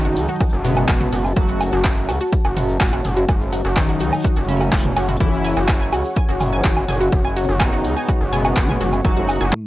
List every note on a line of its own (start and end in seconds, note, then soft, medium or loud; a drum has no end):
0.00 0.18 F#1 loud
0.00 0.55 D#3 medium
0.00 0.55 F#3 medium
0.00 0.55 D#4 loud
0.00 5.16 F#4 medium
0.00 9.54 C#5 medium
0.00 9.54 F#5 medium
0.00 5.16 A5 medium
0.04 0.10 F#4 medium
0.04 shaker soft
0.16 0.27 C#2 medium
0.16 open hi-hat loud
0.16 shaker medium
0.28 0.34 F#4 medium
0.28 shaker soft
0.40 0.46 F#4 medium
0.40 kick loud
0.40 low woodblock medium
0.40 shaker medium
0.53 0.86 F#1 loud
0.53 shaker soft
0.64 1.27 B2 loud
0.64 1.27 G#3 medium
0.64 1.27 B3 loud
0.64 0.70 F#4 medium
0.64 open hi-hat loud
0.64 shaker loud
0.77 0.82 F#4 medium
0.77 low woodblock medium
0.77 shaker soft
0.88 1.09 F#1 loud
0.88 kick loud
0.88 clap loud
0.88 shaker medium
1.01 1.06 F#4 medium
1.01 mid tom medium
1.12 1.33 F#1 medium
1.12 1.18 F#4 medium
1.12 open hi-hat loud
1.12 shaker loud
1.25 low woodblock medium
1.25 shaker soft
1.37 1.70 F#1 loud
1.37 2.23 F#3 loud
1.37 2.23 A3 medium
1.37 2.23 F#4 loud
1.37 1.42 F#4 medium
1.37 kick loud
1.37 shaker medium
1.49 1.54 F#4 medium
1.49 shaker soft
1.61 open hi-hat loud
1.61 low woodblock medium
1.61 shaker medium
1.72 2.10 F#1 loud
1.72 1.78 F#4 medium
1.72 shaker soft
1.84 1.90 F#4 medium
1.84 kick loud
1.84 clap loud
1.84 shaker medium
1.97 shaker soft
2.09 2.19 C#2 medium
2.09 2.14 F#4 medium
2.09 open hi-hat loud
2.09 low woodblock medium
2.09 shaker loud
2.20 2.26 F#4 medium
2.20 shaker soft
2.33 kick loud
2.33 shaker soft
2.45 2.78 F#1 loud
2.45 2.50 F#4 medium
2.45 low woodblock medium
2.45 shaker soft
2.56 2.62 F#4 medium
2.56 mid tom medium
2.56 open hi-hat loud
2.56 shaker medium
2.69 shaker soft
2.80 3.01 F#1 loud
2.80 2.86 F#4 medium
2.80 kick loud
2.80 clap loud
2.80 shaker medium
2.93 2.98 F#4 medium
2.93 low woodblock medium
3.04 3.25 F#1 medium
3.04 mid tom medium
3.04 open hi-hat loud
3.04 shaker medium
3.16 3.22 F#4 medium
3.16 shaker soft
3.29 3.62 F#1 loud
3.29 3.34 F#4 medium
3.29 kick loud
3.29 low woodblock medium
3.29 shaker medium
3.41 shaker soft
3.53 3.58 F#4 medium
3.53 open hi-hat loud
3.53 shaker medium
3.65 4.02 F#1 loud
3.65 3.70 F#4 medium
3.65 shaker soft
3.76 4.39 D#3 loud
3.76 4.39 F#3 medium
3.76 4.39 D#4 loud
3.76 kick loud
3.76 clap loud
3.76 low woodblock medium
3.76 shaker soft
3.88 3.94 F#4 medium
3.88 shaker soft
4.00 4.11 C#2 medium
4.00 4.06 F#4 medium
4.00 open hi-hat loud
4.00 shaker loud
4.13 low woodblock medium
4.13 shaker soft
4.24 4.30 F#4 medium
4.24 kick loud
4.24 shaker medium
4.37 4.70 F#1 loud
4.37 4.42 F#4 medium
4.37 shaker soft
4.48 5.11 C#3 medium
4.48 5.11 A3 medium
4.48 5.11 C#4 loud
4.48 open hi-hat loud
4.48 shaker medium
4.61 4.66 F#4 medium
4.61 low woodblock medium
4.61 shaker soft
4.72 4.93 E1 loud
4.72 4.78 F#4 medium
4.72 kick loud
4.72 clap loud
4.72 shaker medium
4.85 mid tom medium
4.96 5.17 F#1 medium
4.96 5.02 F#4 medium
4.96 open hi-hat loud
4.96 low woodblock medium
4.96 shaker loud
5.09 5.14 F#4 medium
5.09 mid tom medium
5.09 shaker soft
5.20 5.54 F#1 loud
5.20 6.07 E3 loud
5.20 6.07 C#4 medium
5.20 6.07 E4 loud
5.20 5.26 F#4 medium
5.20 9.54 G#4 medium
5.20 9.54 C#6 medium
5.20 kick loud
5.20 shaker medium
5.34 shaker soft
5.45 5.53 G#5 loud
5.45 open hi-hat loud
5.45 shaker medium
5.56 5.94 F#1 loud
5.56 5.62 F#4 medium
5.56 low woodblock medium
5.56 shaker soft
5.69 kick loud
5.69 clap loud
5.69 shaker medium
5.81 5.89 G#5 loud
5.81 shaker soft
5.92 6.03 C#2 medium
5.92 5.98 F#4 medium
5.92 open hi-hat loud
5.92 low woodblock medium
5.92 shaker loud
6.05 shaker soft
6.16 6.25 G#5 loud
6.16 kick loud
6.16 shaker soft
6.29 6.62 F#1 loud
6.29 6.34 F#4 medium
6.29 shaker soft
6.40 mid tom medium
6.40 open hi-hat loud
6.40 low woodblock medium
6.40 shaker medium
6.53 6.61 G#5 loud
6.53 shaker soft
6.64 6.85 F#1 loud
6.64 6.70 F#4 medium
6.64 kick loud
6.64 clap loud
6.64 shaker soft
6.77 low woodblock medium
6.88 7.09 F#1 medium
6.88 6.97 G#5 loud
6.88 mid tom medium
6.88 open hi-hat loud
6.88 shaker medium
7.01 7.06 F#4 medium
7.01 shaker soft
7.12 7.46 F#1 loud
7.12 kick loud
7.12 shaker medium
7.25 7.33 G#5 loud
7.25 low woodblock medium
7.25 shaker soft
7.36 7.42 F#4 medium
7.36 open hi-hat loud
7.36 shaker medium
7.49 7.86 F#1 loud
7.49 shaker soft
7.60 8.23 D#3 medium
7.60 8.23 B3 medium
7.60 8.23 D#4 loud
7.60 7.69 G#5 loud
7.60 kick loud
7.60 clap loud
7.60 low woodblock medium
7.60 shaker soft
7.73 7.78 F#4 medium
7.73 shaker soft
7.84 7.95 C#2 medium
7.84 open hi-hat loud
7.84 shaker medium
7.97 8.05 G#5 loud
7.97 shaker soft
8.09 8.14 F#4 medium
8.09 kick loud
8.09 low woodblock medium
8.09 shaker soft
8.21 8.54 F#1 loud
8.21 shaker soft
8.32 8.95 B2 medium
8.32 8.95 G#3 medium
8.32 8.95 B3 loud
8.32 8.41 G#5 loud
8.32 open hi-hat loud
8.32 shaker medium
8.45 8.50 F#4 medium
8.45 low woodblock medium
8.45 shaker soft
8.56 8.77 F#1 loud
8.56 kick loud
8.56 clap loud
8.56 shaker soft
8.69 8.77 G#5 loud
8.69 mid tom loud
8.80 9.01 F#1 medium
8.80 8.86 F#4 medium
8.80 open hi-hat loud
8.80 shaker medium
8.92 low woodblock medium
8.92 shaker soft
9.04 9.38 F#1 loud
9.04 9.54 F#3 loud
9.04 9.54 D#4 medium
9.04 9.54 F#4 loud
9.04 9.13 G#5 loud
9.04 kick loud
9.04 shaker soft
9.17 9.22 F#4 medium
9.17 shaker soft
9.29 open hi-hat loud
9.29 low woodblock medium
9.29 shaker medium
9.41 9.54 F#1 loud
9.41 9.49 G#5 loud
9.41 shaker soft